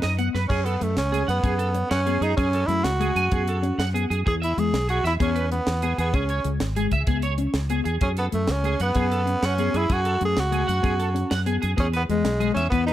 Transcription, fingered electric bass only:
0, 0, Header, 1, 2, 480
1, 0, Start_track
1, 0, Tempo, 313316
1, 763, Time_signature, 12, 3, 24, 8
1, 19796, End_track
2, 0, Start_track
2, 0, Title_t, "Fingered electric bass"
2, 0, Program_c, 0, 33
2, 49, Note_on_c, 0, 42, 76
2, 440, Note_off_c, 0, 42, 0
2, 526, Note_on_c, 0, 42, 72
2, 722, Note_off_c, 0, 42, 0
2, 760, Note_on_c, 0, 42, 104
2, 1156, Note_off_c, 0, 42, 0
2, 1249, Note_on_c, 0, 42, 89
2, 1444, Note_off_c, 0, 42, 0
2, 1484, Note_on_c, 0, 37, 82
2, 1878, Note_off_c, 0, 37, 0
2, 1962, Note_on_c, 0, 42, 82
2, 2160, Note_off_c, 0, 42, 0
2, 2195, Note_on_c, 0, 42, 84
2, 2790, Note_off_c, 0, 42, 0
2, 2923, Note_on_c, 0, 42, 82
2, 3318, Note_off_c, 0, 42, 0
2, 3387, Note_on_c, 0, 42, 83
2, 3591, Note_off_c, 0, 42, 0
2, 3641, Note_on_c, 0, 42, 105
2, 4037, Note_off_c, 0, 42, 0
2, 4104, Note_on_c, 0, 42, 99
2, 4310, Note_off_c, 0, 42, 0
2, 4350, Note_on_c, 0, 37, 90
2, 4750, Note_off_c, 0, 37, 0
2, 4833, Note_on_c, 0, 42, 86
2, 5035, Note_off_c, 0, 42, 0
2, 5084, Note_on_c, 0, 42, 93
2, 5675, Note_off_c, 0, 42, 0
2, 5794, Note_on_c, 0, 42, 82
2, 6193, Note_off_c, 0, 42, 0
2, 6286, Note_on_c, 0, 42, 80
2, 6483, Note_off_c, 0, 42, 0
2, 6536, Note_on_c, 0, 40, 104
2, 6926, Note_off_c, 0, 40, 0
2, 7007, Note_on_c, 0, 40, 98
2, 7203, Note_off_c, 0, 40, 0
2, 7246, Note_on_c, 0, 35, 88
2, 7640, Note_off_c, 0, 35, 0
2, 7714, Note_on_c, 0, 40, 82
2, 7916, Note_off_c, 0, 40, 0
2, 7975, Note_on_c, 0, 40, 89
2, 8562, Note_off_c, 0, 40, 0
2, 8686, Note_on_c, 0, 40, 85
2, 9080, Note_off_c, 0, 40, 0
2, 9163, Note_on_c, 0, 40, 86
2, 9361, Note_off_c, 0, 40, 0
2, 9402, Note_on_c, 0, 37, 99
2, 9797, Note_off_c, 0, 37, 0
2, 9878, Note_on_c, 0, 37, 94
2, 10078, Note_off_c, 0, 37, 0
2, 10112, Note_on_c, 0, 32, 92
2, 10512, Note_off_c, 0, 32, 0
2, 10604, Note_on_c, 0, 37, 83
2, 10801, Note_off_c, 0, 37, 0
2, 10837, Note_on_c, 0, 37, 92
2, 11432, Note_off_c, 0, 37, 0
2, 11546, Note_on_c, 0, 37, 82
2, 11948, Note_off_c, 0, 37, 0
2, 12034, Note_on_c, 0, 40, 82
2, 12235, Note_off_c, 0, 40, 0
2, 12279, Note_on_c, 0, 42, 108
2, 12675, Note_off_c, 0, 42, 0
2, 12760, Note_on_c, 0, 42, 93
2, 12959, Note_off_c, 0, 42, 0
2, 12998, Note_on_c, 0, 37, 93
2, 13395, Note_off_c, 0, 37, 0
2, 13481, Note_on_c, 0, 42, 84
2, 13680, Note_off_c, 0, 42, 0
2, 13712, Note_on_c, 0, 42, 91
2, 14308, Note_off_c, 0, 42, 0
2, 14438, Note_on_c, 0, 42, 88
2, 14834, Note_off_c, 0, 42, 0
2, 14920, Note_on_c, 0, 42, 81
2, 15118, Note_off_c, 0, 42, 0
2, 15162, Note_on_c, 0, 42, 101
2, 15556, Note_off_c, 0, 42, 0
2, 15650, Note_on_c, 0, 42, 95
2, 15844, Note_off_c, 0, 42, 0
2, 15887, Note_on_c, 0, 37, 94
2, 16279, Note_off_c, 0, 37, 0
2, 16368, Note_on_c, 0, 42, 88
2, 16563, Note_off_c, 0, 42, 0
2, 16605, Note_on_c, 0, 42, 98
2, 17195, Note_off_c, 0, 42, 0
2, 17331, Note_on_c, 0, 42, 89
2, 17721, Note_off_c, 0, 42, 0
2, 17821, Note_on_c, 0, 42, 86
2, 18010, Note_off_c, 0, 42, 0
2, 18053, Note_on_c, 0, 40, 115
2, 18442, Note_off_c, 0, 40, 0
2, 18525, Note_on_c, 0, 40, 98
2, 18720, Note_off_c, 0, 40, 0
2, 18757, Note_on_c, 0, 35, 92
2, 19152, Note_off_c, 0, 35, 0
2, 19241, Note_on_c, 0, 40, 88
2, 19438, Note_off_c, 0, 40, 0
2, 19477, Note_on_c, 0, 40, 95
2, 19796, Note_off_c, 0, 40, 0
2, 19796, End_track
0, 0, End_of_file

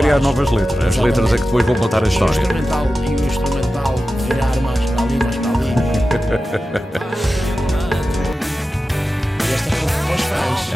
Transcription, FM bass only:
0, 0, Header, 1, 2, 480
1, 0, Start_track
1, 0, Key_signature, 6, "major"
1, 0, Tempo, 451128
1, 23, Time_signature, 4, 2, 24, 8
1, 8860, End_track
2, 0, Start_track
2, 0, Title_t, "FM bass"
2, 0, Program_c, 0, 39
2, 22, Note_on_c, 0, 30, 98
2, 326, Note_off_c, 0, 30, 0
2, 382, Note_on_c, 0, 30, 82
2, 686, Note_off_c, 0, 30, 0
2, 743, Note_on_c, 0, 30, 91
2, 1646, Note_off_c, 0, 30, 0
2, 2303, Note_on_c, 0, 30, 82
2, 2606, Note_off_c, 0, 30, 0
2, 2663, Note_on_c, 0, 30, 87
2, 3087, Note_off_c, 0, 30, 0
2, 3142, Note_on_c, 0, 30, 76
2, 3227, Note_off_c, 0, 30, 0
2, 3262, Note_on_c, 0, 30, 94
2, 3806, Note_off_c, 0, 30, 0
2, 3863, Note_on_c, 0, 34, 105
2, 4166, Note_off_c, 0, 34, 0
2, 4222, Note_on_c, 0, 34, 81
2, 4526, Note_off_c, 0, 34, 0
2, 4583, Note_on_c, 0, 34, 91
2, 5486, Note_off_c, 0, 34, 0
2, 6142, Note_on_c, 0, 32, 82
2, 6446, Note_off_c, 0, 32, 0
2, 6503, Note_on_c, 0, 32, 92
2, 6743, Note_off_c, 0, 32, 0
2, 7702, Note_on_c, 0, 30, 105
2, 8006, Note_off_c, 0, 30, 0
2, 8062, Note_on_c, 0, 30, 83
2, 8366, Note_off_c, 0, 30, 0
2, 8422, Note_on_c, 0, 30, 94
2, 8860, Note_off_c, 0, 30, 0
2, 8860, End_track
0, 0, End_of_file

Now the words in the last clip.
criar novas letras. As letras é Exatamente. que depois vão contar a E o história. instrumental, e o instrumental virar mais para ali, mais para ali. e esta foi para os fãs.